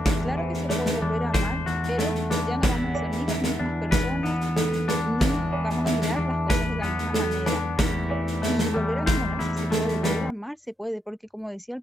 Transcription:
<<
  \new Staff \with { instrumentName = "Felt piano" } { \time 4/4 \key e \minor \tempo 4 = 93 r8 c''8 d''4 r4 a'8 b'8 | r8 d''8 e''4 b'4 a'8 b'8 | r8 d''8 e''4 b'4 a'8 b'8 | r8 d''8 e''4 r4 a'8 b'8 | }
  \new Staff \with { instrumentName = "Clean electric guitar" } { \time 4/4 \key e \minor <e, a d' fis' c''>8 e8 a8 d'8 c''8 fis'8 a8 d'8 | e,8 e4 d'8 b'8 b4 d'8 | e,8 e4 d'8 b'8 b4 d'8 | e,8 e8 a8 g8 c''8 e'8 a8 g8 | }
  \new Staff \with { instrumentName = "Pedal steel guitar" } { \time 4/4 \key e \minor << { fis'1 | e'1 | d'1 | e'1 | } \\ { <d a c'>1 | <d e b>1~ | <d e b>1 | <c a g'>1 | } >> }
  \new Staff \with { instrumentName = "Picked electric bass" } { \clef bass \time 4/4 \key e \minor e,4. e,4 e,4. | e,4. e,4 e,4. | e,4. e,4 e,4. | e,4. e,4 e,4. | }
  \new DrumStaff \with { instrumentName = "Drums" } \drummode { \time 4/4 <bd sn>8. sn16 sn16 sn8. <bd sn>8 sn16 sn16 sn16 sn16 sn8 | <bd sn>8. sn16 sn16 sn8. <bd sn>8 sn16 sn16 sn16 sn16 sn8 | <bd sn>8. sn16 sn16 sn8. <bd sn>8 sn16 sn16 sn16 sn16 sn8 | <bd sn>8. sn16 sn16 sn8. <bd sn>8 sn16 sn16 sn16 sn16 sn8 | }
>>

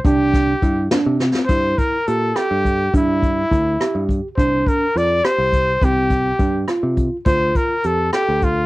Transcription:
<<
  \new Staff \with { instrumentName = "Trumpet" } { \time 5/8 \key g \dorian \tempo 4 = 104 g'4. r4 | c''8 bes'8 a'8 g'4 | e'2 r8 | c''8 bes'8 d''8 c''4 |
g'4. r4 | c''8 bes'8 a'8 g'8 f'8 | }
  \new Staff \with { instrumentName = "Tine electric piano" } { \time 5/8 \key g \dorian d'4 e'8 d'8 c'8 | e'4 g'8 a'4 | d'4 e'8 g'4 | d'4 f'8 g'4 |
c'4 d'8 f'4 | f'4 g'8 a'4 | }
  \new Staff \with { instrumentName = "Picked electric bass" } { \clef bass \time 5/8 \key g \dorian c,4 g,8 r16 c8 r16 | g,8 r8 bes,8 r16 g,8. | g,4 d,8 r16 g,8 r16 | c,8 r8 f,8 r16 c,8. |
c,4 g,8 r16 c8 r16 | d,8 r8 f,8 r16 d,8. | }
  \new DrumStaff \with { instrumentName = "Drums" } \drummode { \time 5/8 <hh bd>8 <hh bd sn>8 <hh bd>8 <hh sn>8 sn16 sn16 | <hh bd>8 <hh bd>8 hh8 <hh ss>8 <hh bd>8 | <hh bd>8 <hh bd>8 <hh bd>8 <hh ss>8 <hh bd>8 | <hh bd>8 <hh bd>8 hh8 <hh ss>8 <hh bd>8 |
<hh bd>8 <hh bd>8 <hh bd>8 <hh ss>8 <hh bd>8 | <hh bd>8 <hh bd>8 hh8 <hh ss>8 <hh bd>8 | }
>>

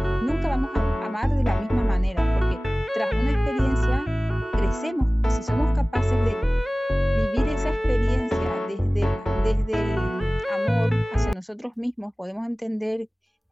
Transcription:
<<
  \new Staff \with { instrumentName = "Alto saxophone" } { \time 4/4 \key fis \minor \tempo 4 = 127 fis'8 e'8 fis'4 r2 | r8 e'8 fis'8 a'8 cis''8 a'8 gis'8 fis'8 | fis'8 e'8 fis'4 r2 | r8 a'4 b'8 cis''4. a'8~ |
a'2~ a'8 r4. | r8 e'8 fis'8 a'8 cis''8 b'8 a'8 gis'8 | }
  \new Staff \with { instrumentName = "Grand piano" } { \time 4/4 \key fis \minor << { r2 r8 a''8 e''4 | r1 | r1 | r1 |
r1 | r1 | } \\ { <fis a cis' e' a'>16 r8. <e' fis'>16 <e' a'>16 <fis a cis' e' a'>8. r8. <fis a cis' e' a'>16 r16 <fis a cis' e' a'>8 | r8 <b e' a'>4 r2 <b e' a'>8~ | <b e' a'>16 r8. <e' gis'>16 <e' a'>16 <b e' a'>8. r8. <b e' a'>16 r16 <b e' a'>8 | r8 <fis a cis' e' a'>4 r2 <fis a cis' e' a'>8~ |
<fis a cis' e' a'>16 r8. <e' a'>16 <e' a'>16 <fis a cis' e' a'>8. r8. <fis a cis' e' a'>16 r16 <fis a cis' e' a'>8 | r8 <b e' a'>4 r2 <b e' a'>8 | } >> }
  \new Staff \with { instrumentName = "Analog synth bass" } { \clef bass \time 4/4 \key fis \minor fis,,8 fis,,4 e,,8 r8 fis,,4 fis,,16 fis,,16~ | fis,,8 a,,4 fis,,8 r8 a,,4 a,,16 a,,16~ | a,,8 a,,4 fis,,8 r8 a,,4 a,,16 a,,16~ | a,,8 fis,,4 e,,8 r8 fis,,4 fis,,16 fis,,16~ |
fis,,8 fis,,4 e,,8 r8 fis,,4 fis,,16 fis,,16~ | fis,,8 a,,4 fis,,8 r8 a,,4 a,,16 a,,16 | }
>>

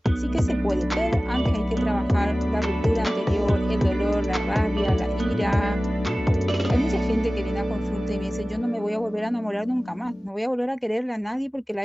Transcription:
<<
  \new Staff \with { instrumentName = "Analog synth pad" } { \time 4/4 \key b \minor \tempo 4 = 140 <a' d'' b''>1~ | <a' d'' b''>1~ | <a' d'' b''>1~ | <a' d'' b''>2.~ <a' d'' b''>8 <b a' d''>8~ |
<b a' d''>1~ | <b a' d''>1 | }
  \new Staff \with { instrumentName = "Clean electric guitar" } { \time 4/4 \key b \minor b4 d'4 a'4 d''4 | b4 d'4 a'4 d''4 | b4 d'4 a'4 d''4 | b4 d'4 a'4 d''8 <b d' a'>8~ |
<b d' a'>1~ | <b d' a'>1 | }
  \new Staff \with { instrumentName = "Tine electric piano" } { \time 4/4 \key b \minor fis8 a8 b8 d'8 fis'8 fis8 a8 b8 | fis8 a8 b8 d'8 fis'8 fis8 a8 b8 | fis8 a8 b8 d'8 fis'8 fis8 a8 b8 | fis8 a8 b8 d'8 fis'8 fis8 a8 <fis a b d'>8~ |
<fis a b d'>1~ | <fis a b d'>1 | }
  \new Staff \with { instrumentName = "808-style bass" } { \clef bass \time 4/4 \key b \minor b,,8. b,,4.~ b,,16 b,,8 d,16 b,,8.~ | b,,8. d,4.~ d,16 b,,8 r8 b,,8 | b,,8. b,,4.~ b,,16 b,,8. b,,8.~ | b,,16 b,16 b,,16 b,,4~ b,,16 b,16 b,,16 fis,4 b,,8~ |
b,,1 | r1 | }
  \new DrumStaff \with { instrumentName = "Drums" } \drummode { \time 4/4 <hh bd>8. <hh bd>16 r8 hh16 hh16 <hc hh>8 <hh bd ss>8 r16 bd16 hh8 | hh8. <hh bd>16 r8 hh8 <hc hh>8 <hh bd>16 hh16 hc8 <hho bd ss>8 | <hh bd>8. <hh bd>16 r8 hh16 hh16 <hc hh>8 <hh bd ss>8 r16 bd16 hh8 | hh8. <hh bd>16 r8 hh8 \tuplet 3/2 { <hc hh>16 r16 r16 <hh bd>16 hh16 hh16 } sn32 sn32 sn32 sn32 <cymc bd>8 |
r4 r4 r4 r4 | r4 r4 r4 r4 | }
>>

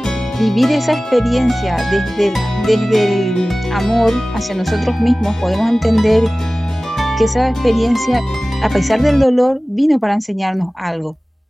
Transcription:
<<
  \new Staff \with { instrumentName = "Mandolin" } { \time 4/4 \key e \major \tempo 4 = 104 r4 e''8 e''4 fis''8 gis''4 | b''8 e''8 fis''4 fis''8 e''8 dis''8. r16 | g''4. b''8 e''16 b''8 e''4 d''16 | <a' d''>8 r8 \tuplet 3/2 { r4 c'''8 b''8 c'''8 b''8 fis''8 e''8 e''8 } | }
  \new Staff \with { instrumentName = "Steel-string acoustic guitar" } { \time 4/4 \key e \major <b e' gis' cis''>8 <b e' gis' cis''>8 <b e' gis' cis''>8. <e' gis' cis''>8 <e' gis' cis''>16 <b e' gis' cis''>8 <b e' gis' cis''>8 <b e' gis' cis''>16 <e' gis' cis''>16 | <b, fis b dis' fis' b'>8 <b dis' fis' b'>8 <b, fis b dis' fis' b'>8. <b dis' fis' b'>8 <b dis' fis' b'>16 <b dis' fis' b'>8 <b, fis b dis' fis' b'>8 <b dis' fis' b'>16 <b dis' fis' b'>16 | <e b dis' gis' b'>4 <e b dis' gis' b'>16 <dis' gis' b'>16 <b dis' gis' b'>8. <dis' gis' b'>16 <b dis' gis' b'>8 <e b dis' gis' b'>8 <b dis' gis' b'>16 <dis' gis' b'>16 | <c' d' g' c''>4 <c' d' g' c''>16 <d' g' c''>16 <c' d' g' c''>16 <d' g' c''>8 <d' g' c''>16 <c' d' g' c''>8 <c' d' g' c''>8 <a b e' b'>16 <b e' b'>16 | }
  \new Staff \with { instrumentName = "Fingered electric bass" } { \clef bass \time 4/4 \key e \major b,,8 b,4. b,,2 | b,,8 b,4. b,,2 | e,2 e,8 e,4. | c,2 c,8 c,4 cis,8 | }
>>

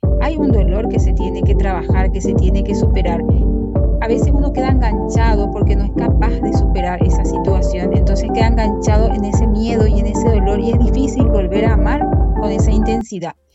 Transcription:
<<
  \new Staff \with { instrumentName = "Synth pluck" } { \time 4/4 \key f \major \tempo 4 = 129 d''4. r16 g''16 r8 a''16 r8. g''16 r16 | a''16 r4. a''8 g''8. r4 | d''4. r16 g''16 r8 a''16 r8. g''16 r16 | r4. r16 g''16 g''16 r16 g''16 r8 a''8 a''16 |
d''4. r16 g''16 r8 a''16 r8. g''16 r16 | a''16 r4. a''8 g''8. r4 | d''4. r16 g''16 r8 a''16 r8. g''16 r16 | }
  \new Staff \with { instrumentName = "Felt piano" } { \time 4/4 \key f \major <g c' f' a'>16 r8 <g c' f' a'>16 r16 <g c' f' d''>16 r16 <g c' f' g'>8 r16 <g c' f' a'>8. <g c' f' g'>8 r16 | <g, g bes d' bes'>16 r8 <g, g bes d' bes'>16 r16 <g, g bes d' d''>16 r16 <g, g bes d' a'>8 r16 <g, g bes d' bes'>8. <g, g bes d' a'>8 r16 | <f a d' a'>16 r8 <f a d' a'>16 r16 <f a d' d''>16 r16 <f a d' g'>8 r16 <f a d' a'>8. <f a d' g'>8 r16 | <e g c' g'>16 r8 <e g c' g'>16 r16 <e g c' bes'>16 r16 <e g c' e'>8 r8. <e g c' bes'>16 r16 <e g c' bes'>8 |
<g c' f' a'>16 r8 <g c' f' a'>16 r16 <g c' f' d''>16 r16 <g c' f' g'>8 r16 <g c' f' a'>8. <g c' f' g'>8 r16 | <g, g bes d' bes'>16 r8 <g, g bes d' bes'>16 r16 <g, g bes d' d''>16 r16 <g, g bes d' a'>8 r16 <g, g bes d' bes'>8. <g, g bes d' a'>8 r16 | <f a d' a'>16 r8 <f a d' a'>16 r16 <f a d' d''>16 r16 <f a d' g'>8 r16 <f a d' a'>8. <f a d' g'>8 r16 | }
  \new DrumStaff \with { instrumentName = "Drums" } \drummode { \time 4/4 <hh bd>8 hh16 hh16 <hh bd>8 hh16 hh16 <hh bd>8 hh16 hh16 <hh bd>16 hh16 hh16 hh16 | <hh bd>8 hh16 hh16 <hh bd>8 hh16 hh16 <hh bd>8 hh16 hh16 <hh bd>16 hh16 hh16 hh16 | <hh bd>8 hh16 hh16 <hh bd>8 hh16 hh16 <hh bd>8 hh16 hh16 <hh bd>16 hh16 hh16 hh16 | <hh bd>16 hh16 hh16 hh16 <hh bd>8 hh16 hh16 <hh bd>16 hh16 hh16 hh16 <hh bd>8 hh16 hh16 |
<hh bd>8 hho16 hh16 <hh bd>8 hho16 hh16 <hh bd>8 hho16 hh16 <hh bd>16 hh16 hho16 hh16 | <hh bd>8 hho16 hh16 <hh bd>8 hho16 hh16 <hh bd>8 hho16 hh16 <hh bd>16 hh16 hho16 hh16 | <hh bd>8 hho16 hh16 <hh bd>8 hho16 hh16 <hh bd>8 hho16 hh16 <hh bd>16 hh16 hho16 hh16 | }
>>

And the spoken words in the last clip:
hay un dolor que se tiene que trabajar, que se tiene que superar. A veces uno queda enganchado porque no es capaz de superar esa situación, entonces queda enganchado en ese miedo y en ese dolor y es difícil volver a amar con esa intensidad.